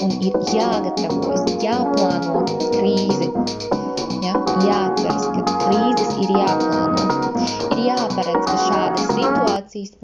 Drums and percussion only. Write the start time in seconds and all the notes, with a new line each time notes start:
0.10 tambourine
0.22 tambourine
0.47 tambourine
0.60 tambourine
0.72 tambourine
0.97 tambourine
1.10 tambourine
1.22 tambourine
1.47 tambourine
1.60 tambourine
1.72 tambourine
1.97 tambourine
2.10 tambourine
2.22 tambourine
2.47 tambourine
2.60 tambourine
2.72 tambourine
2.97 tambourine
3.10 tambourine
3.22 tambourine
3.47 tambourine
3.60 tambourine
3.72 tambourine
3.85 maracas
3.97 tambourine, high conga
4.10 tambourine, maracas
4.22 tambourine, maracas
4.35 maracas
4.47 tambourine, high conga
4.60 tambourine, maracas
4.72 tambourine, maracas
4.85 high conga, maracas
4.97 tambourine
5.10 tambourine, maracas
5.22 tambourine, high conga, maracas
5.35 maracas
5.47 tambourine
5.60 tambourine, high conga, maracas
5.72 tambourine, maracas
5.84 maracas
5.96 tambourine, high conga
6.09 tambourine, maracas
6.22 tambourine, maracas
6.35 maracas
6.47 tambourine, high conga
6.60 tambourine, maracas
6.72 tambourine
6.84 high conga, maracas
6.97 tambourine, low conga
7.09 tambourine, maracas
7.22 tambourine, high conga, maracas
7.35 maracas
7.47 tambourine
7.59 tambourine, high conga, maracas
7.72 tambourine
7.86 maracas
7.97 tambourine, high conga
8.09 tambourine, maracas
8.22 tambourine, maracas
8.35 maracas
8.46 tambourine, high conga
8.59 tambourine, maracas
8.71 tambourine, maracas
8.85 high conga, maracas
8.97 tambourine
9.10 tambourine, maracas
9.22 tambourine, high conga, maracas
9.47 tambourine